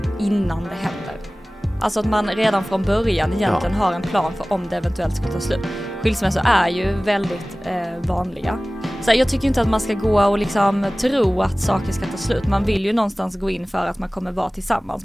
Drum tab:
HH |xx-xxxxxxxxxxxxx|xx-xxxxxxxxxxxxx|xx-xxxxxxxxxxxxx|xxxxxxxxxxxxxxxx|
SD |----o-------o---|----o-------o---|----o-------o---|----o-o---o-o---|
BD |o-------o-o-----|o-------o-----o-|o-------o-o-----|o-------o-o---o-|